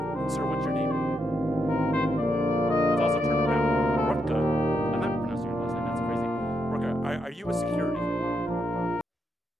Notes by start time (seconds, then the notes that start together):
Already playing: A#1 D3 D4 G4 A#4
0.15 C2 D#3 C4 G4 C5
0.66 A#1 D5
0.91 C5
1.17 A1 D#3 C4 F4
1.69 A#4
1.93 C5
2.19 A#1 D3 A#3 F4 D5
2.70 D#5
2.96 D5
3.20 D2 D3 A#3 F4 D5
3.47 A#4
3.72 C3
3.97 A4
4.23 D#2 A#2 A#3 D#4 G4
4.76 G1
5.02 G4
5.29 F1 A#2 A#3 D4 F4
6.38 F1 C3 A3 C4
7.43 A#1 F3 D4 F4 D5
7.70 F3 D4 D#4
7.95 A#1 F3 D4 C5
8.22 F3 D4 F4
8.47 A#1 F3 D4 A#4
8.74 F3 D4